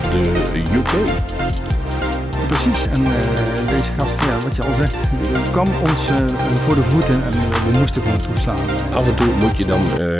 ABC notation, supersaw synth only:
X:1
M:4/4
L:1/16
Q:1/4=144
K:Cdor
V:1 name="Supersaw synth"
[EFAcf]3 [EFAce] z2 [EFAcg]4 [EFAcf]3 [EFAcf]3 | [EGBcg]3 [EGBcf] z2 [EGBca]4 [EGBcg]3 [EGBcg]3 | [FGBdg]3 [FGBdf] z2 [FGBda]4 z2 [FGBdf]2 [FGBdf] [FGBda] | [EGB]3 [EGBcf] z2 [EGBca]4 [EGBcg]3 [EGBcg]3 |
[EFAcf]3 [EFAce] z2 [EFAcg]4 [EFAcf]3 [EFAcf]3 | [EGBg]3 [EGBcf] z2 [EGBca]4 [EGBcg]3 [EGBcg]3 |]